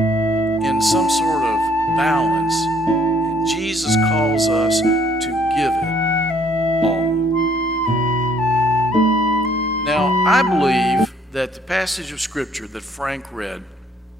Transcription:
Already playing: nylon-string guitar A2, flute E5
0.60 flute A5
0.91 nylon-string guitar C#4 E4
1.88 nylon-string guitar E3
2.87 nylon-string guitar C#4 E4
3.85 nylon-string guitar A2, flute F#5
4.34 flute E5
4.82 nylon-string guitar C4 E4, flute F#5
5.32 flute G5
5.82 nylon-string guitar E3, flute F#5
6.30 flute E5
6.82 nylon-string guitar C4 E4
7.33 flute C6
7.85 nylon-string guitar B2, flute B5
8.38 flute A5
8.92 nylon-string guitar A3 D#4, flute B5
9.44 flute C6
9.96 nylon-string guitar F#3, flute B5
10.47 flute G5
10.98 nylon-string guitar A3 D#4

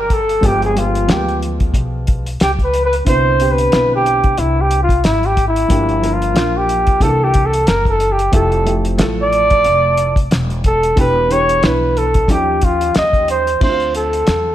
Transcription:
Already playing: upright bass G1
0.00 muted trumpet A#4
0.10 muted trumpet A4, kick, closed hi-hat
0.29 closed hi-hat
0.41 upright bass G1, upright piano F3 G#3 B3 G4, kick, closed hi-hat
0.46 muted trumpet G4
0.62 muted trumpet G#4, closed hi-hat
0.74 upright piano F3 G#3 B3 G4, closed hi-hat
0.79 muted trumpet F4
0.95 closed hi-hat
1.07 upright bass D2, upright piano F3 G#3 A#3 F4, muted trumpet G4, snare, closed hi-hat
1.16 upright piano B3
1.29 closed hi-hat
1.43 closed hi-hat
1.60 kick, closed hi-hat
1.74 upright bass B1, kick, closed hi-hat
2.07 kick, closed hi-hat
2.26 closed hi-hat
2.40 upright bass C#2, muted trumpet G4, snare, closed hi-hat
2.59 kick, closed hi-hat
2.64 muted trumpet B4
2.74 closed hi-hat
2.85 muted trumpet B4
2.93 closed hi-hat
3.05 upright bass C2, upright piano D3 B3 C4 E4, muted trumpet C5, kick, closed hi-hat
3.39 upright piano D3 B3 C4 G4, closed hi-hat
3.51 muted trumpet B4
3.58 closed hi-hat
3.72 upright bass B1, upright piano D3 B3 C4 E4, snare, closed hi-hat
3.95 muted trumpet G4
4.06 closed hi-hat
4.24 kick, closed hi-hat
4.37 upright bass C2, muted trumpet E4, closed hi-hat
4.61 muted trumpet G4
4.71 closed hi-hat
4.83 muted trumpet F4
4.89 kick, closed hi-hat
5.04 upright bass G#1, muted trumpet E4, snare, closed hi-hat
5.23 muted trumpet G4, closed hi-hat
5.37 kick, closed hi-hat
5.48 muted trumpet E4
5.56 closed hi-hat
5.68 upright bass G1, upright piano F3 A#3 D4 G4, kick, closed hi-hat
5.89 closed hi-hat
6.01 upright piano F3 A#3 D4 A#4, closed hi-hat
6.13 muted trumpet F4
6.22 closed hi-hat
6.34 upright bass A#1, upright piano F3 A#3 D4 F4, snare, closed hi-hat
6.57 muted trumpet G4
6.69 closed hi-hat
6.87 muted upright bass stroke, kick, closed hi-hat
7.00 upright bass C2, upright piano E3 A#3 D4 A4, muted trumpet A4, kick, closed hi-hat
7.24 muted trumpet G4
7.34 kick, closed hi-hat
7.46 muted trumpet A4
7.53 closed hi-hat
7.67 upright bass F#1, muted trumpet A#4, snare, closed hi-hat
7.85 muted trumpet A#4, kick, closed hi-hat
7.90 muted trumpet A4
8.00 closed hi-hat
8.12 muted trumpet G4
8.19 closed hi-hat
8.32 upright bass F1, upright piano F3 A3 E4 G4, muted trumpet A4, kick, closed hi-hat
8.52 closed hi-hat
8.65 upright piano F3 A3 E4 G4, closed hi-hat
8.85 closed hi-hat
8.98 upright bass A1, upright piano F3 A3 E4 A4, snare, closed hi-hat
9.22 muted trumpet D5
9.33 closed hi-hat
9.50 kick, closed hi-hat
9.64 upright bass F1, closed hi-hat
9.97 closed hi-hat
10.16 kick, closed hi-hat
10.31 upright bass E1, snare, closed hi-hat
10.50 closed hi-hat
10.64 muted trumpet A4, kick, closed hi-hat
10.83 closed hi-hat
10.96 upright bass E1, upright piano E3 B3 D4 G4, muted trumpet B4, kick, closed hi-hat
11.29 upright piano E3 B3 D4 G4, muted trumpet C#5, closed hi-hat
11.49 closed hi-hat
11.62 upright bass B1, upright piano E3 B3 D4 E4, muted trumpet B4, snare, closed hi-hat
11.97 muted trumpet A4, closed hi-hat
12.14 kick, closed hi-hat
12.28 upright bass D#2, upright piano F3 C#4 D#4 G4, muted trumpet G4, kick, closed hi-hat
12.61 muted trumpet F4, kick, closed hi-hat
12.81 closed hi-hat
12.95 upright bass D#2, muted trumpet D#5, snare, closed hi-hat
13.13 kick, closed hi-hat
13.28 muted trumpet C5, closed hi-hat
13.47 closed hi-hat
13.60 upright bass D2, upright piano C4 D4 E4, muted trumpet C5, kick, crash
13.69 upright piano F4
13.80 closed hi-hat
13.95 muted trumpet A4, closed hi-hat
14.13 closed hi-hat
14.27 upright bass E2, snare, closed hi-hat

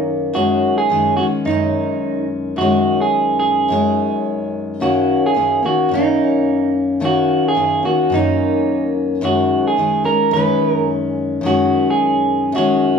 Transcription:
Already playing: steel-string acoustic guitar F#2 D#3 A#3 C#4
0.34 steel-string acoustic guitar F#2 D#3 G#3 C#4, clean electric guitar F#4
0.78 clean electric guitar G#4
0.90 steel-string acoustic guitar F#2 D#3 G#3 C#4
1.17 steel-string acoustic guitar G#3 C#4, clean electric guitar F#4
1.21 steel-string acoustic guitar D#3
1.45 steel-string acoustic guitar F#2 D#3 G#3, clean electric guitar D#4
1.51 steel-string acoustic guitar C#4
2.56 steel-string acoustic guitar F#2 D#3, clean electric guitar F#4
2.61 steel-string acoustic guitar G#3 C#4
3.01 clean electric guitar G#4
3.40 clean electric guitar G#4
3.68 steel-string acoustic guitar F#2 D#3 G#3
3.73 steel-string acoustic guitar C#4
4.80 steel-string acoustic guitar F#2 D#3 A#3 C#4, clean electric guitar F#4
5.26 clean electric guitar G#4
5.35 steel-string acoustic guitar F#2 D#3 A#3 C#4
5.63 steel-string acoustic guitar D#3 A#3 C#4, clean electric guitar F#4
5.89 steel-string acoustic guitar F#2 D#3
5.94 steel-string acoustic guitar A#3 C#4, clean electric guitar D#4
7.00 steel-string acoustic guitar F#2 D#3 A#3 C#4
7.05 clean electric guitar F#4
7.48 clean electric guitar G#4
7.55 steel-string acoustic guitar F#2 D#3 A#3 C#4
7.83 steel-string acoustic guitar D#3 A#3 C#4, clean electric guitar F#4
8.10 steel-string acoustic guitar F#2 D#3 A#3
8.14 steel-string acoustic guitar C#4, clean electric guitar D#4
9.21 steel-string acoustic guitar F#2 D#3 G#3 C#4, clean electric guitar F#4
9.68 clean electric guitar G#4
9.77 steel-string acoustic guitar F#2 D#3 G#3 C#4
10.04 steel-string acoustic guitar D#3 G#3 C#4, clean electric guitar A#4
10.31 steel-string acoustic guitar F#2 D#3, clean electric guitar B4
10.35 steel-string acoustic guitar G#3 C#4
10.70 clean electric guitar A#4
11.41 steel-string acoustic guitar F#2 D#3
11.45 steel-string acoustic guitar G#3 C#4, clean electric guitar F#4
11.90 clean electric guitar G#4
12.52 steel-string acoustic guitar F#2 D#3, clean electric guitar F#4
12.56 steel-string acoustic guitar G#3 C#4

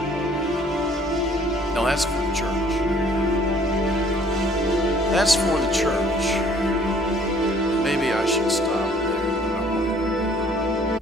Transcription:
Already playing: harmonium G3 D4, ambient pad D4 E4 F4
0.02 sub bass G1, ambient pad G3, synth texture E5
1.36 ambient pad A4
1.61 ambient pad B4
8.11 sub bass A1, ambient pad A3
8.93 ambient pad D5
9.04 ambient pad G4

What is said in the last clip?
Now, that's for the church. That's for the church. And maybe I should stop there, but I won't.